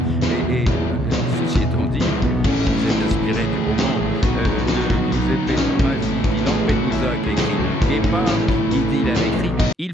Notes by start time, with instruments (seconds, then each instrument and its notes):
Already playing: reed electric piano G#4 B4 F#5
0.00 overdriven electric guitar E2 B2
0.10 picked electric bass E2
0.21 overdriven electric guitar E2 B2 E3, reed electric piano G#4 B4 E5, snare, closed hi-hat
0.43 picked electric bass E2, overdriven electric guitar E2 B2
0.66 picked electric bass E2, overdriven electric guitar E2 B2 E3, reed electric piano G#4 B4 C#5, kick, closed hi-hat
0.89 overdriven electric guitar E2 B2
0.99 picked electric bass C#2
1.10 overdriven electric guitar E2 B2, reed electric piano G#4 B4 C#5, snare, closed hi-hat
1.32 overdriven electric guitar E2 B2 E3, picked electric bass E3, reed electric piano B5
1.55 overdriven electric guitar E2 B2, picked electric bass E2, reed electric piano G#4 B4 E5 G#5, kick, closed hi-hat
1.78 overdriven electric guitar E2 B2
1.89 picked electric bass B1
2.00 picked electric bass C#2, overdriven electric guitar E2 B2 E3, reed electric piano G#4 B4 E5, snare, closed hi-hat
2.22 picked electric bass B1, overdriven electric guitar E2 B2, electric slide guitar B3, kick
2.44 picked electric bass A1, overdriven electric guitar A2 E3 A3 C#4 E4 A4, electric slide guitar C#4, reed electric piano E4 A4 C#5, kick, crash
2.67 picked electric bass A1, kick
2.79 snare
2.89 electric slide guitar E4, reed electric piano E4 A4 C#5, snare, closed hi-hat
3.11 picked electric bass A1, kick
3.33 picked electric bass A1, overdriven electric guitar A2 A3 C#4 E4 A4, reed electric piano A3 E4 C#5, electric slide guitar G#4, closed hi-hat
3.67 picked electric bass C#2
3.77 reed electric piano A3 E4 C#5, snare, closed hi-hat
4.00 picked electric bass A1, overdriven electric guitar A2 E3 A3 C#4 A4
4.22 picked electric bass B1, overdriven electric guitar B2 D#3 F#3 B3 D#4 F#4 B4, reed electric piano D#4 F#4 B4, electric slide guitar F#4, kick, closed hi-hat
4.45 picked electric bass B1, kick
4.58 snare
4.67 reed electric piano D#4 F#4 B4, electric slide guitar F#4, snare, closed hi-hat
4.80 snare
4.90 picked electric bass B1, electric slide guitar F#4, kick
5.10 picked electric bass B1, overdriven electric guitar B2 D#3 F#3, reed electric piano D#4 F#4 B4, electric slide guitar D#4, closed hi-hat
5.14 overdriven electric guitar B3 D#4 B4
5.34 electric slide guitar D#4
5.46 picked electric bass B1, snare
5.56 electric slide guitar C#4, reed electric piano D#4 F#4 B4, snare, closed hi-hat
5.79 picked electric bass A1, overdriven electric guitar A2 E3 A3 C#4 E4, reed electric piano C#4 A4 B4, kick
5.83 overdriven electric guitar A4
6.02 picked electric bass A1, closed hi-hat
6.24 picked electric bass A1, kick
6.36 snare
6.45 reed electric piano C#4 A4 B4, electric slide guitar G#4, snare, clap, closed hi-hat
6.68 picked electric bass A1, overdriven electric guitar E4 A4, electric slide guitar F#4, kick
6.72 overdriven electric guitar A2 A3 C#4
6.90 picked electric bass A1, electric slide guitar E4, closed hi-hat
6.94 reed electric piano C#4 A4 C#5
7.23 picked electric bass C#2, electric slide guitar G#4
7.37 overdriven electric guitar A2 E3 A3 C#4 A4, reed electric piano C#4 A4 B4, snare, clap, closed hi-hat
7.58 picked electric bass C#2, overdriven electric guitar A2 E3 A3 C#4 E4, electric slide guitar F#4
7.62 overdriven electric guitar A4
7.79 picked electric bass A1, electric slide guitar E4, kick, closed hi-hat
7.83 reed electric piano C#4 A4 C#5
8.03 picked electric bass A1, electric slide guitar E4, kick
8.26 reed electric piano C#4 A4 C#5, snare, clap, closed hi-hat
8.39 snare
8.48 picked electric bass A1, overdriven electric guitar A2 A3 C#4 E4 A4, kick
8.71 picked electric bass A1, reed electric piano C#4 A4 B4, closed hi-hat
9.04 picked electric bass C#2
9.14 picked electric bass C#2, overdriven electric guitar A2 E3 A3 C#4 A4, reed electric piano C#4 A4 B4, snare, clap, closed hi-hat
9.37 picked electric bass B1
9.59 picked electric bass B1, overdriven electric guitar B2 F#3 B3 D#4 F#4, reed electric piano D#4 F#4 B4 D#5, electric slide guitar D#5, kick, crash